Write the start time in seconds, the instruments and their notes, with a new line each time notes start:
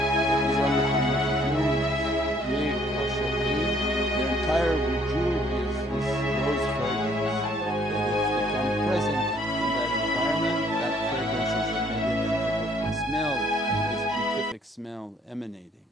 Already playing: double bass section C#2, cello section C#3, viola section G#3 E4, violin section G#4 E5 G#5
0.65 violin section F#5
1.55 viola section G#3 E4, violin section G#4 E5
2.44 double bass section C2, cello section C3, viola section G#3 F#4, violin section G#4 D#5
5.93 double bass section C#2, cello section C#3, viola section G#3 E4, violin section G#4 C#5 E5
6.80 double bass section A1, cello section A2, violin section F#5
7.04 violin section E5
7.26 violin section F#5
7.45 violin section A5
7.64 double bass section G#1, cello section G#2, viola section G#3 D#4, violin section F#4 C5 G#5
8.95 violin section A5
9.38 double bass section A1, cello section A2, viola section E3 C#4, violin section E4 E5 B5
10.70 violin section A5
11.12 violin section F#5
11.98 viola section E3 C#4, violin section E4 E5
12.83 double bass section G#1, cello section G#2, violin section G#5
13.27 viola section G#3 B3, violin section E4 E5
13.70 double bass section G#1, cello section G#2
14.13 viola section G#3 B3, violin section E4 E5 B5